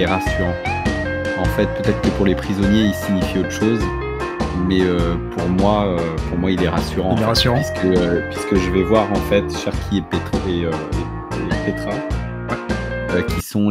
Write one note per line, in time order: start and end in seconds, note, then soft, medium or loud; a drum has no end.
0.07 0.24 F2 medium
0.07 0.25 D3 medium
0.07 0.26 G#5 loud
0.07 snare soft
0.07 ride medium
0.26 0.53 F1 loud
0.26 0.61 F2 medium
0.26 0.62 C3 loud
0.26 0.46 D#5 loud
0.26 kick medium
0.26 snare soft
0.26 ride medium
0.46 0.65 C5 loud
0.65 0.79 F1 medium
0.65 0.83 F2 medium
0.65 0.84 C3 medium
0.65 0.84 G#5 loud
0.65 snare soft
0.65 ride medium
0.85 1.26 F1 medium
0.85 1.21 F2 medium
0.85 1.21 D3 loud
0.85 1.04 D#5 loud
0.85 kick medium
0.85 snare loud
0.85 ride medium
1.05 1.24 C5 loud
1.25 1.43 F2 medium
1.25 1.43 D3 medium
1.25 2.39 C5 loud
1.25 snare soft
1.25 ride medium
1.44 1.71 A1 loud
1.44 1.80 F2 medium
1.44 1.80 D#3 loud
1.44 kick medium
1.44 snare soft
1.44 ride medium
1.84 1.97 A#1 medium
1.84 2.02 F2 medium
1.84 2.02 D#3 loud
1.84 snare soft
1.84 ride medium
2.03 2.44 C2 loud
2.03 2.39 F2 loud
2.03 2.39 D3 loud
2.03 kick medium
2.03 snare loud
2.03 ride medium
2.43 2.61 F2 medium
2.43 2.61 D3 medium
2.43 snare soft
2.43 ride medium
2.62 3.03 F1 medium
2.62 2.98 F2 medium
2.62 2.98 C3 medium
2.62 2.84 C5 medium
2.62 kick medium
2.62 snare soft
2.62 closed hi-hat medium
2.84 3.41 D#5 medium
3.01 3.20 F2 medium
3.01 3.20 C3 medium
3.01 3.12 D#4 medium
3.01 3.12 G4 medium
3.01 3.12 A4 medium
3.01 3.12 C5 medium
3.01 snare soft
3.01 closed hi-hat medium
3.21 3.62 F1 medium
3.21 3.57 F2 medium
3.21 3.57 D3 medium
3.21 kick medium
3.21 snare loud
3.21 closed hi-hat medium
3.44 3.62 C5 medium
3.60 3.79 F2 medium
3.60 3.79 D3 medium
3.60 3.71 D#4 medium
3.60 3.71 G4 medium
3.60 3.81 G#4 medium
3.60 3.71 A4 medium
3.60 3.71 C5 medium
3.60 snare soft
3.60 closed hi-hat medium
3.80 4.22 C2 medium
3.80 4.16 F2 medium
3.80 4.16 D#3 medium
3.80 4.01 F4 medium
3.80 kick medium
3.80 snare soft
3.80 closed hi-hat medium
4.01 4.20 G#4 medium
4.19 4.38 F2 medium
4.19 4.39 D#3 medium
4.19 4.30 D#4 medium
4.19 4.78 F4 medium
4.19 4.30 G4 medium
4.19 4.30 A4 medium
4.19 4.30 C5 medium
4.19 snare soft
4.19 closed hi-hat medium
4.40 4.81 D#2 medium
4.40 4.75 F2 medium
4.40 4.76 D3 medium
4.40 kick medium
4.40 snare loud
4.40 closed hi-hat medium
4.79 4.97 F2 medium
4.79 4.98 D3 medium
4.79 4.90 D#4 medium
4.79 4.90 G4 medium
4.79 4.90 A4 medium
4.79 4.90 C5 medium
4.79 snare soft
4.79 closed hi-hat medium
4.99 5.26 A#1 medium
4.99 5.35 A#2 medium
4.99 5.35 F3 medium
4.99 kick medium
4.99 snare soft
4.99 closed hi-hat medium
5.38 5.53 A#1 medium
5.38 5.57 A#2 medium
5.38 5.57 F3 medium
5.38 5.48 D4 medium
5.38 5.49 F4 medium
5.38 5.49 G#4 medium
5.38 5.49 C5 medium
5.38 snare soft
5.38 closed hi-hat medium
5.58 5.99 A#1 medium
5.58 5.94 A#2 medium
5.58 5.94 G3 medium
5.58 kick medium
5.58 snare loud
5.58 closed hi-hat medium
5.97 6.16 A#2 medium
5.97 6.16 G3 medium
5.97 6.08 D4 medium
5.97 6.08 F4 medium
5.97 6.08 G#4 medium
5.97 6.08 C5 medium
5.97 snare soft
5.97 closed hi-hat medium
6.18 6.45 D2 medium
6.18 6.53 A#2 medium
6.18 6.53 G#3 medium
6.18 kick medium
6.18 snare soft
6.18 closed hi-hat medium
6.57 6.72 D#2 medium
6.57 6.75 A#2 medium
6.57 6.76 G#3 medium
6.57 6.67 D4 medium
6.57 6.67 F4 medium
6.57 6.68 G#4 medium
6.57 6.68 C5 medium
6.57 snare soft
6.57 closed hi-hat medium
6.77 7.18 D#2 medium
6.77 7.12 A#2 medium
6.77 7.12 G3 medium
6.77 kick medium
6.77 snare loud
6.77 closed hi-hat medium
7.16 7.34 A#2 medium
7.16 7.35 G3 medium
7.16 7.26 D4 medium
7.16 7.26 F4 medium
7.16 7.27 G#4 medium
7.16 7.27 C5 medium
7.16 snare soft
7.16 closed hi-hat medium
7.36 7.78 F1 medium
7.36 7.72 F2 medium
7.36 7.72 C3 medium
7.36 7.58 C5 medium
7.36 kick medium
7.36 snare soft
7.36 closed hi-hat medium
7.58 8.15 D#5 medium
7.76 7.94 F2 medium
7.76 7.94 C3 medium
7.76 7.86 D#4 medium
7.76 7.86 G4 medium
7.76 7.86 A4 medium
7.76 7.86 C5 medium
7.76 snare soft
7.76 closed hi-hat medium
7.95 8.37 F1 medium
7.95 8.31 F2 medium
7.95 8.31 D3 medium
7.95 kick medium
7.95 snare loud
7.95 closed hi-hat medium
8.16 8.35 C5 medium
8.35 8.53 F2 medium
8.35 8.53 D3 medium
8.35 8.45 D#4 medium
8.35 8.46 G4 medium
8.35 8.55 G#4 medium
8.35 8.46 A4 medium
8.35 8.46 C5 medium
8.35 snare soft
8.35 closed hi-hat medium
8.55 8.96 C2 medium
8.55 8.90 F2 medium
8.55 8.90 D#3 medium
8.55 8.75 F4 medium
8.55 kick medium
8.55 snare soft
8.55 closed hi-hat medium
8.78 8.95 G#4 medium
8.94 9.12 F2 medium
8.94 9.12 D#3 medium
8.94 9.04 D#4 medium
8.94 9.53 F4 loud
8.94 9.05 G4 medium
8.94 9.05 A4 medium
8.94 9.05 C5 medium
8.94 snare soft
8.94 closed hi-hat medium
9.14 9.55 D#2 medium
9.14 9.49 F2 medium
9.14 9.50 D3 medium
9.14 kick medium
9.14 snare loud
9.14 closed hi-hat medium
9.54 9.72 F2 medium
9.54 9.72 D3 medium
9.54 9.64 D#4 medium
9.54 9.64 G4 medium
9.54 9.64 A4 medium
9.54 9.64 C5 medium
9.54 snare soft
9.54 closed hi-hat medium
9.73 10.01 F1 medium
9.73 10.09 F2 medium
9.73 10.09 C3 medium
9.73 kick medium
9.73 snare soft
9.73 closed hi-hat medium
10.12 10.27 F1 medium
10.12 10.31 F2 medium
10.12 10.31 C3 medium
10.12 10.23 D#4 medium
10.12 10.22 G4 medium
10.12 10.23 A4 medium
10.12 10.23 C5 medium
10.12 snare soft
10.12 closed hi-hat medium
10.33 10.74 F1 medium
10.33 10.68 F2 medium
10.33 10.68 D3 medium
10.33 kick medium
10.33 snare loud
10.33 closed hi-hat medium
10.71 10.90 F2 medium
10.71 10.91 D3 medium
10.71 10.82 D#4 medium
10.71 10.82 G4 medium
10.71 10.82 A4 medium
10.71 10.82 C5 medium
10.71 snare soft
10.71 closed hi-hat medium
10.92 11.19 A1 medium
10.92 11.28 F2 medium
10.92 11.28 D#3 medium
10.92 kick medium
10.92 snare soft
10.92 closed hi-hat medium
11.30 11.45 A#1 medium
11.30 11.49 F2 medium
11.30 11.50 D#3 medium
11.30 11.41 D#4 medium
11.30 11.41 G4 medium
11.30 11.41 A4 medium
11.30 11.41 C5 medium
11.30 snare soft
11.30 closed hi-hat medium
11.51 11.92 A1 medium
11.51 11.87 F2 medium
11.51 11.87 D3 medium
11.51 12.08 D#5 medium
11.51 kick medium
11.51 snare loud
11.51 closed hi-hat medium
11.90 12.09 F2 medium
11.90 12.09 D3 medium
11.90 12.00 D#4 medium
11.90 12.01 G4 medium
11.90 12.00 A4 medium
11.90 12.01 C5 medium
11.90 snare soft
11.90 closed hi-hat medium
12.10 12.51 A#1 medium
12.10 12.46 A#2 medium
12.10 12.46 F3 medium
12.10 kick medium
12.10 snare soft
12.10 closed hi-hat medium
12.48 12.68 A#2 medium
12.48 12.68 F3 medium
12.48 12.59 D4 medium
12.48 12.59 F4 medium
12.48 12.59 G#4 medium
12.48 12.59 C5 medium
12.48 snare soft
12.48 closed hi-hat medium
12.69 13.10 A#1 medium
12.69 13.05 G3 medium
12.69 12.89 C5 medium
12.69 kick medium
12.69 snare loud
12.69 closed hi-hat medium
12.91 13.09 C5 medium
13.08 13.27 A#2 medium
13.08 13.27 G3 medium
13.08 13.18 D4 medium
13.08 13.18 F4 medium
13.08 13.19 G#4 medium
13.08 13.28 A#4 medium
13.08 13.19 C5 medium
13.08 snare soft
13.08 closed hi-hat medium
13.28 13.40 F2 medium
13.28 13.40 A#2 medium
13.28 13.40 G#3 medium
13.28 13.40 G#4 medium
13.28 kick medium
13.28 snare soft
13.28 closed hi-hat medium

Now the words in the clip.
est rassurant. En fait, peut-être que pour les prisonniers, il signifie autre chose mais euh, pour moi, euh, pour moi, il est rassurant. Il est fait, rassurant. Puisque, euh, puisque je vais voir en fait Cherki et, Petro et, et, et, Petra, ouais. qui sont